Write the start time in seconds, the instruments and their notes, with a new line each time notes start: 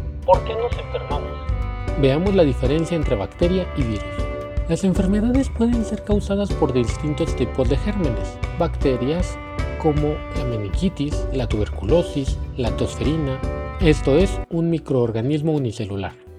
Already playing: fingered electric bass D2
0.33 fingered electric bass D2, tenor saxophone A3, clean electric guitar C4 F#4 A4 D5, reed electric piano F#4 A4 C5 D5, kick, cross-stick, closed hi-hat
0.58 tenor saxophone C4
0.72 fingered electric bass C2, tenor saxophone C4, kick, cross-stick
1.10 fingered electric bass D2, clean electric guitar C4 F#4 A4 D5, reed electric piano F#4 A4 C5 D5, kick, closed hi-hat
1.49 fingered electric bass G1, tenor saxophone B3, kick
1.87 fingered electric bass G1, clean electric guitar D4 F#4 B4 D5, reed electric piano F#4 G4 B4 D5, kick, closed hi-hat
2.26 fingered electric bass B1, tenor saxophone B3, kick, cross-stick
2.64 tenor saxophone C4, clean electric guitar D4 F#4 B4 D5, reed electric piano F#4 G4 B4 D5, kick, closed hi-hat
2.88 tenor saxophone B3
3.03 tenor saxophone D4, kick
3.41 fingered electric bass D2, clean electric guitar C4 F#4 A4 D5, tenor saxophone E4, reed electric piano F#4 A4 C5 D5, kick, closed hi-hat
3.64 tenor saxophone D4
3.80 fingered electric bass A1, kick, cross-stick
4.18 clean electric guitar C4 F#4 A4 D5, reed electric piano F#4 A4 C5 D5, kick, closed hi-hat
4.57 kick
4.95 fingered electric bass G1, clean electric guitar D4 F#4 B4 D5, reed electric piano F#4 G4 B4 D5, kick, closed hi-hat
5.18 reed electric piano B4 D5
5.35 fingered electric bass D2, kick, cross-stick
5.56 muted clean electric guitar stroke
5.73 fingered electric bass A1, clean electric guitar D4 F#4 B4 D5, reed electric piano F#4 G4 B4 D5, kick, closed hi-hat
5.95 reed electric piano B4 D5
6.11 fingered electric bass D2, kick
6.50 fingered electric bass D2, tenor saxophone A3, clean electric guitar C4 F#4 A4 D5, reed electric piano F#4 A4 C5 D5, kick, closed hi-hat
6.74 tenor saxophone C4
6.88 fingered electric bass C2, tenor saxophone C4, kick, cross-stick
7.27 fingered electric bass D2, clean electric guitar C4 F#4 A4 D5, reed electric piano F#4 A4 C5 D5, kick, closed hi-hat
7.65 fingered electric bass G1, tenor saxophone B3, kick
8.04 fingered electric bass G1, clean electric guitar D4 F#4 B4 D5, reed electric piano F#4 G4 B4 D5, kick, closed hi-hat
8.43 fingered electric bass B1, tenor saxophone B3, kick, cross-stick
8.81 tenor saxophone C4, clean electric guitar D4 F#4 B4 D5, reed electric piano F#4 G4 B4 D5, kick, closed hi-hat
9.04 tenor saxophone B3
9.20 tenor saxophone D4, kick
9.58 fingered electric bass D2, clean electric guitar C4 F#4 A4 D5, tenor saxophone E4, reed electric piano F#4 A4 C5 D5, kick, cross-stick, closed hi-hat
9.81 tenor saxophone D4
9.97 fingered electric bass A1, kick, cross-stick
10.34 clean electric guitar C4 F#4 A4 D5, reed electric piano F#4 A4 C5 D5, kick, closed hi-hat
10.74 kick
11.11 fingered electric bass G1, clean electric guitar D4 F#4 B4 D5, reed electric piano F#4 G4 B4 D5, kick, closed hi-hat
11.33 reed electric piano B4 D5
11.51 fingered electric bass D2, kick, cross-stick
11.73 muted clean electric guitar stroke
11.88 fingered electric bass A1, clean electric guitar D4 F#4 B4 D5, reed electric piano F#4 G4 B4 D5, kick, open hi-hat
12.10 reed electric piano B4 D5
12.28 fingered electric bass D2, kick, hi-hat pedal
12.49 tonewheel organ D2 A2
12.65 fingered electric bass D2, tonewheel organ F#3 C4 D4, tenor saxophone A3, clean electric guitar C4 F#4 A4 D5, reed electric piano F#4 A4 C5 D5, kick, closed hi-hat
12.88 tonewheel organ D2 A2, tenor saxophone C4
13.04 fingered electric bass C2, tenor saxophone C4, kick, cross-stick
13.26 tonewheel organ D2 A2
13.42 fingered electric bass D2, tonewheel organ F#3 C4 D4, clean electric guitar C4 F#4 A4 D5, reed electric piano F#4 A4 C5 D5, kick, closed hi-hat
13.65 tonewheel organ D2 A2
13.81 fingered electric bass G1, tenor saxophone B3, kick
14.04 tonewheel organ G2 D3
14.19 fingered electric bass G1, tonewheel organ G3 B3 F#4, clean electric guitar D4 F#4 B4 D5, reed electric piano F#4 G4 B4 D5, kick, closed hi-hat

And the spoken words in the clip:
¿Por qué nos enfermamos? Veamos la diferencia entre bacteria y virus. Las enfermedades pueden ser causadas por distintos tipos de gérmenes, bacterias como la meningitis, la tuberculosis, la tosferina, esto es un microorganismo unicelular.